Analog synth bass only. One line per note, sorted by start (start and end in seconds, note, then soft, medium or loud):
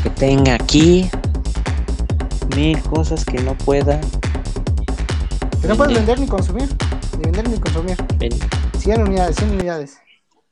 0.06 0.12 D1 medium
0.17 0.23 D1 loud
0.27 0.34 D1 medium
0.49 0.55 G1 medium
0.60 0.66 G1 loud
0.70 0.77 G1 medium
0.92 0.98 D1 medium
1.02 1.09 D1 loud
1.13 1.19 D1 medium
1.35 1.41 A1 medium
1.45 1.52 A1 loud
1.56 1.62 A1 loud
1.77 1.84 A#1 medium
1.88 1.94 A#1 loud
1.99 2.05 A#1 medium
2.20 2.27 G1 medium
2.31 2.37 G1 loud
2.42 2.48 G1 medium
2.63 2.69 G1 medium
2.74 2.80 G1 loud
2.85 2.91 G1 medium
3.06 3.12 G1 medium
3.17 3.23 G1 loud
3.27 3.34 G1 medium
3.49 3.55 D1 medium
3.60 3.66 D1 loud
3.70 3.77 D1 medium
3.92 3.98 G1 medium
4.02 4.09 G1 loud
4.13 4.19 G1 medium
4.35 4.41 D1 medium
4.45 4.52 D1 loud
4.56 4.62 D1 medium
4.77 4.84 A1 medium
4.88 4.94 A1 loud
4.99 5.05 A1 medium
5.20 5.27 G1 medium
5.31 5.37 G1 loud
5.42 5.48 G1 medium
5.63 5.69 G1 medium
5.74 5.80 G1 loud
5.85 5.91 G1 medium
6.06 6.12 G1 medium
6.17 6.23 G1 loud
6.27 6.34 G1 medium
6.49 6.55 G1 medium
6.60 6.66 G1 loud
6.70 6.77 G1 medium
6.92 6.98 D1 medium
7.02 7.09 D1 loud
7.13 7.19 D1 loud
7.35 7.41 G1 medium
7.45 7.52 G1 loud
7.56 7.62 G1 medium
7.78 7.84 D1 medium
7.88 7.94 D1 loud
7.99 8.05 D1 medium
8.20 8.27 A1 medium
8.31 8.37 A1 loud
8.42 8.48 A1 medium
8.63 8.69 A#1 medium
8.74 8.80 A#1 loud
8.85 8.91 A#1 medium
9.06 9.12 G1 medium
9.17 9.23 G1 loud
9.27 9.34 G1 medium
9.49 9.55 G1 medium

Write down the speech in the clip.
que tenga aquí. Mil cosas que no pueda Que no puedes Vender. vender ni consumir. Ni vender ni consumir. ven- 100 unidades, 100 unidades.